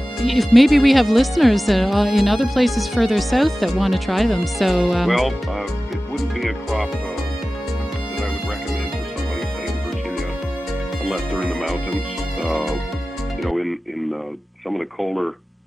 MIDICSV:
0, 0, Header, 1, 7, 480
1, 0, Start_track
1, 0, Key_signature, -5, "minor"
1, 0, Tempo, 500000
1, 1850, Time_signature, 4, 2, 24, 8
1, 12970, End_track
2, 0, Start_track
2, 0, Title_t, "Violin"
2, 0, Program_c, 0, 40
2, 0, Note_on_c, 0, 77, 110
2, 649, Note_off_c, 0, 77, 0
2, 655, Note_on_c, 0, 77, 107
2, 895, Note_on_c, 0, 75, 105
2, 910, Note_off_c, 0, 77, 0
2, 1133, Note_on_c, 0, 78, 98
2, 1147, Note_off_c, 0, 75, 0
2, 1373, Note_on_c, 0, 77, 95
2, 1388, Note_off_c, 0, 78, 0
2, 1843, Note_off_c, 0, 77, 0
2, 1849, Note_on_c, 0, 80, 120
2, 2531, Note_off_c, 0, 80, 0
2, 2564, Note_on_c, 0, 80, 115
2, 2805, Note_on_c, 0, 78, 110
2, 2819, Note_off_c, 0, 80, 0
2, 3044, Note_on_c, 0, 75, 105
2, 3059, Note_off_c, 0, 78, 0
2, 3529, Note_on_c, 0, 73, 92
2, 3543, Note_off_c, 0, 75, 0
2, 3767, Note_on_c, 0, 77, 99
2, 3781, Note_off_c, 0, 73, 0
2, 5208, Note_off_c, 0, 77, 0
2, 6412, Note_on_c, 0, 73, 101
2, 6654, Note_on_c, 0, 75, 104
2, 6669, Note_off_c, 0, 73, 0
2, 6885, Note_off_c, 0, 75, 0
2, 6890, Note_on_c, 0, 75, 102
2, 7132, Note_on_c, 0, 73, 104
2, 7147, Note_off_c, 0, 75, 0
2, 7609, Note_on_c, 0, 77, 123
2, 7624, Note_off_c, 0, 73, 0
2, 8324, Note_off_c, 0, 77, 0
2, 8330, Note_on_c, 0, 77, 114
2, 8569, Note_on_c, 0, 75, 111
2, 8583, Note_off_c, 0, 77, 0
2, 8804, Note_off_c, 0, 75, 0
2, 8810, Note_on_c, 0, 75, 109
2, 9528, Note_on_c, 0, 73, 106
2, 9543, Note_off_c, 0, 75, 0
2, 10490, Note_on_c, 0, 77, 104
2, 10504, Note_off_c, 0, 73, 0
2, 10731, Note_on_c, 0, 75, 99
2, 10745, Note_off_c, 0, 77, 0
2, 11210, Note_on_c, 0, 77, 101
2, 11224, Note_off_c, 0, 75, 0
2, 12890, Note_off_c, 0, 77, 0
2, 12970, End_track
3, 0, Start_track
3, 0, Title_t, "Synth arpeggio sound"
3, 0, Program_c, 1, 84
3, 164, Note_on_c, 1, 68, 94
3, 214, Note_off_c, 1, 68, 0
3, 286, Note_on_c, 1, 70, 78
3, 366, Note_off_c, 1, 70, 0
3, 403, Note_on_c, 1, 68, 86
3, 520, Note_off_c, 1, 68, 0
3, 766, Note_on_c, 1, 68, 106
3, 815, Note_off_c, 1, 68, 0
3, 887, Note_on_c, 1, 70, 85
3, 966, Note_off_c, 1, 70, 0
3, 1006, Note_on_c, 1, 68, 81
3, 1122, Note_off_c, 1, 68, 0
3, 1366, Note_on_c, 1, 68, 92
3, 1414, Note_off_c, 1, 68, 0
3, 1485, Note_on_c, 1, 70, 77
3, 1565, Note_off_c, 1, 70, 0
3, 1603, Note_on_c, 1, 68, 69
3, 1720, Note_off_c, 1, 68, 0
3, 1964, Note_on_c, 1, 68, 100
3, 2014, Note_off_c, 1, 68, 0
3, 2085, Note_on_c, 1, 70, 76
3, 2165, Note_off_c, 1, 70, 0
3, 2205, Note_on_c, 1, 68, 79
3, 2321, Note_off_c, 1, 68, 0
3, 2568, Note_on_c, 1, 68, 97
3, 2616, Note_off_c, 1, 68, 0
3, 2688, Note_on_c, 1, 70, 77
3, 2766, Note_off_c, 1, 70, 0
3, 2810, Note_on_c, 1, 68, 81
3, 2924, Note_off_c, 1, 68, 0
3, 3169, Note_on_c, 1, 68, 97
3, 3216, Note_off_c, 1, 68, 0
3, 3286, Note_on_c, 1, 70, 80
3, 3366, Note_off_c, 1, 70, 0
3, 3405, Note_on_c, 1, 68, 79
3, 3522, Note_off_c, 1, 68, 0
3, 3768, Note_on_c, 1, 68, 101
3, 3815, Note_off_c, 1, 68, 0
3, 3886, Note_on_c, 1, 70, 72
3, 3965, Note_off_c, 1, 70, 0
3, 4004, Note_on_c, 1, 68, 78
3, 4121, Note_off_c, 1, 68, 0
3, 4367, Note_on_c, 1, 68, 99
3, 4415, Note_off_c, 1, 68, 0
3, 4486, Note_on_c, 1, 70, 76
3, 4565, Note_off_c, 1, 70, 0
3, 4606, Note_on_c, 1, 68, 75
3, 4722, Note_off_c, 1, 68, 0
3, 4965, Note_on_c, 1, 68, 77
3, 5081, Note_off_c, 1, 68, 0
3, 5086, Note_on_c, 1, 73, 98
3, 5166, Note_off_c, 1, 73, 0
3, 5208, Note_on_c, 1, 82, 98
3, 5286, Note_off_c, 1, 82, 0
3, 5447, Note_on_c, 1, 73, 69
3, 5562, Note_off_c, 1, 73, 0
3, 5688, Note_on_c, 1, 68, 82
3, 5803, Note_off_c, 1, 68, 0
3, 6049, Note_on_c, 1, 68, 102
3, 6096, Note_off_c, 1, 68, 0
3, 6170, Note_on_c, 1, 70, 81
3, 6247, Note_off_c, 1, 70, 0
3, 6291, Note_on_c, 1, 68, 78
3, 6404, Note_off_c, 1, 68, 0
3, 6650, Note_on_c, 1, 68, 107
3, 6696, Note_off_c, 1, 68, 0
3, 6770, Note_on_c, 1, 70, 77
3, 6847, Note_off_c, 1, 70, 0
3, 6889, Note_on_c, 1, 68, 76
3, 7003, Note_off_c, 1, 68, 0
3, 7246, Note_on_c, 1, 68, 101
3, 7294, Note_off_c, 1, 68, 0
3, 7368, Note_on_c, 1, 70, 76
3, 7446, Note_off_c, 1, 70, 0
3, 7487, Note_on_c, 1, 68, 71
3, 7603, Note_off_c, 1, 68, 0
3, 7846, Note_on_c, 1, 68, 100
3, 7894, Note_off_c, 1, 68, 0
3, 7966, Note_on_c, 1, 70, 78
3, 8045, Note_off_c, 1, 70, 0
3, 8086, Note_on_c, 1, 68, 86
3, 8202, Note_off_c, 1, 68, 0
3, 8444, Note_on_c, 1, 68, 99
3, 8493, Note_off_c, 1, 68, 0
3, 8567, Note_on_c, 1, 70, 80
3, 8646, Note_off_c, 1, 70, 0
3, 8685, Note_on_c, 1, 68, 80
3, 8802, Note_off_c, 1, 68, 0
3, 9044, Note_on_c, 1, 68, 105
3, 9093, Note_off_c, 1, 68, 0
3, 9165, Note_on_c, 1, 70, 79
3, 9245, Note_off_c, 1, 70, 0
3, 9285, Note_on_c, 1, 68, 75
3, 9401, Note_off_c, 1, 68, 0
3, 9643, Note_on_c, 1, 70, 95
3, 9693, Note_off_c, 1, 70, 0
3, 9763, Note_on_c, 1, 73, 82
3, 9844, Note_off_c, 1, 73, 0
3, 9884, Note_on_c, 1, 70, 78
3, 10001, Note_off_c, 1, 70, 0
3, 10245, Note_on_c, 1, 70, 101
3, 10294, Note_off_c, 1, 70, 0
3, 10367, Note_on_c, 1, 73, 79
3, 10446, Note_off_c, 1, 73, 0
3, 10488, Note_on_c, 1, 70, 82
3, 10603, Note_off_c, 1, 70, 0
3, 10847, Note_on_c, 1, 70, 107
3, 10895, Note_off_c, 1, 70, 0
3, 10966, Note_on_c, 1, 73, 83
3, 11045, Note_off_c, 1, 73, 0
3, 11085, Note_on_c, 1, 70, 79
3, 11201, Note_off_c, 1, 70, 0
3, 11446, Note_on_c, 1, 70, 98
3, 11494, Note_off_c, 1, 70, 0
3, 11567, Note_on_c, 1, 73, 76
3, 11646, Note_off_c, 1, 73, 0
3, 11688, Note_on_c, 1, 70, 74
3, 11803, Note_off_c, 1, 70, 0
3, 12045, Note_on_c, 1, 70, 101
3, 12094, Note_off_c, 1, 70, 0
3, 12167, Note_on_c, 1, 73, 77
3, 12246, Note_off_c, 1, 73, 0
3, 12288, Note_on_c, 1, 70, 76
3, 12403, Note_off_c, 1, 70, 0
3, 12647, Note_on_c, 1, 73, 77
3, 12726, Note_off_c, 1, 73, 0
3, 12767, Note_on_c, 1, 77, 96
3, 12846, Note_off_c, 1, 77, 0
3, 12888, Note_on_c, 1, 82, 74
3, 12966, Note_off_c, 1, 82, 0
3, 12970, End_track
4, 0, Start_track
4, 0, Title_t, "Felt piano"
4, 0, Program_c, 2, 0
4, 0, Control_c, 2, 64, 127
4, 0, Note_on_c, 2, 56, 77
4, 0, Note_on_c, 2, 58, 74
4, 0, Note_on_c, 2, 61, 91
4, 0, Note_on_c, 2, 68, 98
4, 168, Note_off_c, 2, 58, 0
4, 168, Note_on_c, 2, 58, 91
4, 306, Note_off_c, 2, 58, 0
4, 408, Note_off_c, 2, 61, 0
4, 408, Note_on_c, 2, 61, 68
4, 546, Note_off_c, 2, 61, 0
4, 647, Note_off_c, 2, 68, 0
4, 647, Note_on_c, 2, 68, 107
4, 877, Note_off_c, 2, 68, 0
4, 886, Note_on_c, 2, 58, 106
4, 1116, Note_off_c, 2, 58, 0
4, 1127, Note_on_c, 2, 61, 92
4, 1356, Note_off_c, 2, 61, 0
4, 1371, Note_off_c, 2, 56, 0
4, 1371, Note_on_c, 2, 56, 76
4, 1599, Note_off_c, 2, 56, 0
4, 1611, Note_on_c, 2, 58, 77
4, 1747, Note_off_c, 2, 58, 0
4, 1852, Note_on_c, 2, 56, 82
4, 1988, Note_off_c, 2, 56, 0
4, 2091, Note_on_c, 2, 58, 104
4, 2227, Note_off_c, 2, 58, 0
4, 2333, Note_on_c, 2, 61, 78
4, 2468, Note_off_c, 2, 61, 0
4, 2575, Note_on_c, 2, 68, 104
4, 2801, Note_off_c, 2, 68, 0
4, 2812, Note_on_c, 2, 58, 108
4, 3039, Note_off_c, 2, 58, 0
4, 3051, Note_on_c, 2, 61, 94
4, 3278, Note_off_c, 2, 61, 0
4, 3291, Note_on_c, 2, 56, 73
4, 3518, Note_off_c, 2, 56, 0
4, 3530, Note_on_c, 2, 58, 72
4, 3667, Note_off_c, 2, 58, 0
4, 3771, Note_on_c, 2, 56, 78
4, 3907, Note_off_c, 2, 56, 0
4, 4012, Note_on_c, 2, 58, 97
4, 4148, Note_off_c, 2, 58, 0
4, 4250, Note_on_c, 2, 61, 74
4, 4387, Note_off_c, 2, 61, 0
4, 4488, Note_on_c, 2, 68, 103
4, 4717, Note_off_c, 2, 68, 0
4, 4727, Note_on_c, 2, 58, 95
4, 4956, Note_off_c, 2, 58, 0
4, 4970, Note_on_c, 2, 68, 71
4, 5198, Note_off_c, 2, 68, 0
4, 5211, Note_on_c, 2, 70, 100
4, 5439, Note_off_c, 2, 70, 0
4, 5447, Note_on_c, 2, 56, 75
4, 5672, Note_off_c, 2, 56, 0
4, 5687, Note_on_c, 2, 56, 80
4, 5700, Control_c, 2, 64, 0
4, 5825, Note_off_c, 2, 56, 0
4, 5883, Control_c, 2, 64, 127
4, 5924, Note_on_c, 2, 58, 97
4, 6064, Note_off_c, 2, 58, 0
4, 6166, Note_on_c, 2, 61, 72
4, 6304, Note_off_c, 2, 61, 0
4, 6404, Note_on_c, 2, 68, 97
4, 6635, Note_off_c, 2, 68, 0
4, 6647, Note_on_c, 2, 58, 98
4, 6876, Note_off_c, 2, 58, 0
4, 6889, Note_on_c, 2, 61, 97
4, 7117, Note_off_c, 2, 61, 0
4, 7128, Note_on_c, 2, 56, 73
4, 7357, Note_off_c, 2, 56, 0
4, 7366, Note_on_c, 2, 58, 80
4, 7505, Note_off_c, 2, 58, 0
4, 7611, Note_on_c, 2, 56, 87
4, 7747, Note_off_c, 2, 56, 0
4, 7847, Note_on_c, 2, 58, 98
4, 7985, Note_off_c, 2, 58, 0
4, 8090, Note_on_c, 2, 61, 71
4, 8227, Note_off_c, 2, 61, 0
4, 8325, Note_on_c, 2, 68, 104
4, 8556, Note_off_c, 2, 68, 0
4, 8566, Note_on_c, 2, 58, 108
4, 8796, Note_off_c, 2, 58, 0
4, 8805, Note_on_c, 2, 61, 96
4, 9035, Note_off_c, 2, 61, 0
4, 9049, Note_on_c, 2, 56, 78
4, 9277, Note_off_c, 2, 56, 0
4, 9286, Note_on_c, 2, 58, 83
4, 9425, Note_off_c, 2, 58, 0
4, 9527, Note_on_c, 2, 58, 88
4, 9541, Control_c, 2, 64, 0
4, 9665, Note_off_c, 2, 58, 0
4, 9725, Control_c, 2, 64, 127
4, 9768, Note_on_c, 2, 61, 96
4, 9906, Note_off_c, 2, 61, 0
4, 10010, Note_on_c, 2, 65, 76
4, 10147, Note_off_c, 2, 65, 0
4, 10248, Note_on_c, 2, 70, 102
4, 10477, Note_off_c, 2, 70, 0
4, 10488, Note_on_c, 2, 61, 108
4, 10717, Note_off_c, 2, 61, 0
4, 10729, Note_on_c, 2, 65, 96
4, 10957, Note_off_c, 2, 65, 0
4, 10970, Note_on_c, 2, 58, 71
4, 11198, Note_off_c, 2, 58, 0
4, 11209, Note_on_c, 2, 61, 75
4, 11346, Note_off_c, 2, 61, 0
4, 11450, Note_on_c, 2, 58, 86
4, 11587, Note_off_c, 2, 58, 0
4, 11688, Note_on_c, 2, 61, 101
4, 11826, Note_off_c, 2, 61, 0
4, 11928, Note_on_c, 2, 65, 69
4, 12066, Note_off_c, 2, 65, 0
4, 12169, Note_on_c, 2, 70, 103
4, 12397, Note_off_c, 2, 70, 0
4, 12406, Note_on_c, 2, 61, 103
4, 12636, Note_off_c, 2, 61, 0
4, 12646, Note_on_c, 2, 58, 67
4, 12872, Note_off_c, 2, 58, 0
4, 12886, Note_on_c, 2, 58, 92
4, 12970, Note_off_c, 2, 58, 0
4, 12970, End_track
5, 0, Start_track
5, 0, Title_t, "String section"
5, 0, Program_c, 3, 48
5, 0, Note_on_c, 3, 46, 81
5, 0, Note_on_c, 3, 56, 82
5, 0, Note_on_c, 3, 61, 71
5, 191, Note_on_c, 3, 70, 88
5, 5686, Note_on_c, 3, 49, 79
5, 5688, Note_off_c, 3, 56, 0
5, 5690, Note_off_c, 3, 46, 0
5, 6536, Note_on_c, 3, 65, 90
5, 9528, Note_off_c, 3, 49, 0
5, 9529, Note_on_c, 3, 54, 84
5, 12970, Note_off_c, 3, 54, 0
5, 12970, Note_off_c, 3, 61, 0
5, 12970, Note_off_c, 3, 65, 0
5, 12970, Note_off_c, 3, 70, 0
5, 12970, End_track
6, 0, Start_track
6, 0, Title_t, "Sub bass"
6, 0, Program_c, 4, 38
6, 169, Note_on_c, 4, 34, 100
6, 335, Note_off_c, 4, 34, 0
6, 650, Note_on_c, 4, 34, 91
6, 816, Note_off_c, 4, 34, 0
6, 1129, Note_on_c, 4, 34, 85
6, 1296, Note_off_c, 4, 34, 0
6, 1608, Note_on_c, 4, 34, 103
6, 1775, Note_off_c, 4, 34, 0
6, 2086, Note_on_c, 4, 34, 98
6, 2254, Note_off_c, 4, 34, 0
6, 2568, Note_on_c, 4, 34, 99
6, 2735, Note_off_c, 4, 34, 0
6, 3051, Note_on_c, 4, 34, 86
6, 3217, Note_off_c, 4, 34, 0
6, 3532, Note_on_c, 4, 34, 96
6, 3697, Note_off_c, 4, 34, 0
6, 4013, Note_on_c, 4, 34, 103
6, 4178, Note_off_c, 4, 34, 0
6, 4493, Note_on_c, 4, 34, 90
6, 4658, Note_off_c, 4, 34, 0
6, 4973, Note_on_c, 4, 34, 87
6, 5137, Note_off_c, 4, 34, 0
6, 5451, Note_on_c, 4, 34, 101
6, 5617, Note_off_c, 4, 34, 0
6, 5928, Note_on_c, 4, 37, 100
6, 6095, Note_off_c, 4, 37, 0
6, 6408, Note_on_c, 4, 37, 89
6, 6575, Note_off_c, 4, 37, 0
6, 6886, Note_on_c, 4, 37, 88
6, 7054, Note_off_c, 4, 37, 0
6, 7366, Note_on_c, 4, 37, 102
6, 7534, Note_off_c, 4, 37, 0
6, 7847, Note_on_c, 4, 37, 100
6, 8015, Note_off_c, 4, 37, 0
6, 8326, Note_on_c, 4, 37, 92
6, 8494, Note_off_c, 4, 37, 0
6, 8805, Note_on_c, 4, 37, 88
6, 8974, Note_off_c, 4, 37, 0
6, 9285, Note_on_c, 4, 37, 95
6, 9454, Note_off_c, 4, 37, 0
6, 9768, Note_on_c, 4, 30, 109
6, 9935, Note_off_c, 4, 30, 0
6, 10250, Note_on_c, 4, 30, 90
6, 10416, Note_off_c, 4, 30, 0
6, 10730, Note_on_c, 4, 30, 81
6, 10896, Note_off_c, 4, 30, 0
6, 11211, Note_on_c, 4, 30, 99
6, 11376, Note_off_c, 4, 30, 0
6, 11690, Note_on_c, 4, 30, 94
6, 11856, Note_off_c, 4, 30, 0
6, 12169, Note_on_c, 4, 30, 100
6, 12335, Note_off_c, 4, 30, 0
6, 12648, Note_on_c, 4, 30, 89
6, 12815, Note_off_c, 4, 30, 0
6, 12970, End_track
7, 0, Start_track
7, 0, Title_t, "Drums"
7, 166, Note_on_c, 9, 82, 65
7, 262, Note_off_c, 9, 82, 0
7, 407, Note_on_c, 9, 36, 104
7, 503, Note_off_c, 9, 36, 0
7, 648, Note_on_c, 9, 82, 62
7, 744, Note_off_c, 9, 82, 0
7, 887, Note_on_c, 9, 36, 99
7, 983, Note_off_c, 9, 36, 0
7, 1128, Note_on_c, 9, 82, 63
7, 1224, Note_off_c, 9, 82, 0
7, 1367, Note_on_c, 9, 36, 113
7, 1463, Note_off_c, 9, 36, 0
7, 1611, Note_on_c, 9, 82, 60
7, 1707, Note_off_c, 9, 82, 0
7, 1847, Note_on_c, 9, 36, 118
7, 1943, Note_off_c, 9, 36, 0
7, 2092, Note_on_c, 9, 82, 70
7, 2188, Note_off_c, 9, 82, 0
7, 2327, Note_on_c, 9, 36, 111
7, 2423, Note_off_c, 9, 36, 0
7, 2569, Note_on_c, 9, 82, 63
7, 2665, Note_off_c, 9, 82, 0
7, 2807, Note_on_c, 9, 36, 105
7, 2903, Note_off_c, 9, 36, 0
7, 3048, Note_on_c, 9, 82, 64
7, 3144, Note_off_c, 9, 82, 0
7, 3288, Note_on_c, 9, 36, 107
7, 3384, Note_off_c, 9, 36, 0
7, 3530, Note_on_c, 9, 82, 61
7, 3626, Note_off_c, 9, 82, 0
7, 3769, Note_on_c, 9, 36, 114
7, 3865, Note_off_c, 9, 36, 0
7, 4010, Note_on_c, 9, 82, 61
7, 4106, Note_off_c, 9, 82, 0
7, 4248, Note_on_c, 9, 36, 106
7, 4344, Note_off_c, 9, 36, 0
7, 4489, Note_on_c, 9, 82, 63
7, 4585, Note_off_c, 9, 82, 0
7, 4729, Note_on_c, 9, 36, 96
7, 4825, Note_off_c, 9, 36, 0
7, 4970, Note_on_c, 9, 82, 61
7, 5066, Note_off_c, 9, 82, 0
7, 5209, Note_on_c, 9, 36, 101
7, 5305, Note_off_c, 9, 36, 0
7, 5450, Note_on_c, 9, 82, 61
7, 5546, Note_off_c, 9, 82, 0
7, 5688, Note_on_c, 9, 36, 110
7, 5784, Note_off_c, 9, 36, 0
7, 5931, Note_on_c, 9, 82, 65
7, 6027, Note_off_c, 9, 82, 0
7, 6168, Note_on_c, 9, 36, 97
7, 6264, Note_off_c, 9, 36, 0
7, 6411, Note_on_c, 9, 82, 60
7, 6507, Note_off_c, 9, 82, 0
7, 6648, Note_on_c, 9, 36, 99
7, 6744, Note_off_c, 9, 36, 0
7, 6891, Note_on_c, 9, 82, 57
7, 6987, Note_off_c, 9, 82, 0
7, 7127, Note_on_c, 9, 36, 103
7, 7223, Note_off_c, 9, 36, 0
7, 7369, Note_on_c, 9, 82, 56
7, 7465, Note_off_c, 9, 82, 0
7, 7607, Note_on_c, 9, 36, 107
7, 7703, Note_off_c, 9, 36, 0
7, 7850, Note_on_c, 9, 82, 58
7, 7946, Note_off_c, 9, 82, 0
7, 8087, Note_on_c, 9, 36, 99
7, 8183, Note_off_c, 9, 36, 0
7, 8326, Note_on_c, 9, 82, 63
7, 8422, Note_off_c, 9, 82, 0
7, 8567, Note_on_c, 9, 36, 101
7, 8663, Note_off_c, 9, 36, 0
7, 8805, Note_on_c, 9, 82, 60
7, 8901, Note_off_c, 9, 82, 0
7, 9047, Note_on_c, 9, 36, 97
7, 9143, Note_off_c, 9, 36, 0
7, 9285, Note_on_c, 9, 82, 59
7, 9381, Note_off_c, 9, 82, 0
7, 9527, Note_on_c, 9, 36, 110
7, 9623, Note_off_c, 9, 36, 0
7, 9768, Note_on_c, 9, 82, 60
7, 9864, Note_off_c, 9, 82, 0
7, 10007, Note_on_c, 9, 36, 93
7, 10103, Note_off_c, 9, 36, 0
7, 10246, Note_on_c, 9, 82, 58
7, 10342, Note_off_c, 9, 82, 0
7, 10488, Note_on_c, 9, 36, 95
7, 10584, Note_off_c, 9, 36, 0
7, 10728, Note_on_c, 9, 82, 58
7, 10824, Note_off_c, 9, 82, 0
7, 10968, Note_on_c, 9, 36, 95
7, 11064, Note_off_c, 9, 36, 0
7, 11209, Note_on_c, 9, 82, 57
7, 11305, Note_off_c, 9, 82, 0
7, 11448, Note_on_c, 9, 36, 110
7, 11544, Note_off_c, 9, 36, 0
7, 11688, Note_on_c, 9, 82, 64
7, 11784, Note_off_c, 9, 82, 0
7, 11927, Note_on_c, 9, 36, 96
7, 12023, Note_off_c, 9, 36, 0
7, 12167, Note_on_c, 9, 82, 60
7, 12263, Note_off_c, 9, 82, 0
7, 12407, Note_on_c, 9, 36, 92
7, 12503, Note_off_c, 9, 36, 0
7, 12647, Note_on_c, 9, 82, 58
7, 12743, Note_off_c, 9, 82, 0
7, 12887, Note_on_c, 9, 36, 99
7, 12970, Note_off_c, 9, 36, 0
7, 12970, End_track
0, 0, End_of_file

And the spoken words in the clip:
if maybe we have listeners that are in other places further south that want to try them, so um, well, uh, it wouldn't be a crop uh, that I would recommend for somebody, say in Virginia, unless they're in the mountains. Uh, you know, in in uh, some of the colder